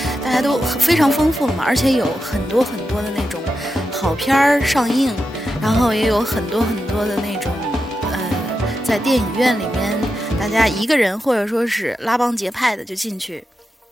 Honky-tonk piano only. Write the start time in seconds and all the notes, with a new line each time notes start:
0.05 D5 F#5 A5
0.21 D5 F#5 A5
0.33 D5 F#5
0.50 D5 F#5 A5
0.61 D5 F#5 A5
0.78 D5 F#5 A5
0.90 D5 F#5 A5
1.07 D5 F#5 A5
1.16 F#3 A3 D4 E5
1.20 D5 F5
1.37 D5 F5
1.49 D5 F5
1.65 F#4 D5
1.76 F#3 A3 D4 F#4 D5
1.94 F#4 D5
2.02 C#5
2.06 D5
2.33 G3 B3 D4
2.78 G3 B3 D4
3.44 F#3 A3 D4 E5
3.48 D5 F5
3.64 D5 F5
3.76 F#4 D5
3.93 F#4 D5
4.05 A4 C5
4.21 A4 C5
4.34 A4
4.60 F#3 A3 D4
5.34 F#3 A3 D4
5.71 G3 B3 D4 E5
5.76 F5
6.05 D5
6.21 A4
6.31 G3 B3 D4 G4
6.50 A4
6.61 B3 G4
6.88 G3 B3 D4
7.35 F#5
7.46 G5
7.60 G#5
7.64 A5
8.02 F#3 A3 D4 B5
8.21 A5
8.33 F#5
8.50 E5
8.62 F#4 D5
9.03 A#5
9.07 B5
9.35 A5
9.47 E5
9.62 F#3 A3 D4 F#5
9.76 E5
9.92 D5
10.30 E3 A3 C#4
10.56 G#5
10.61 A5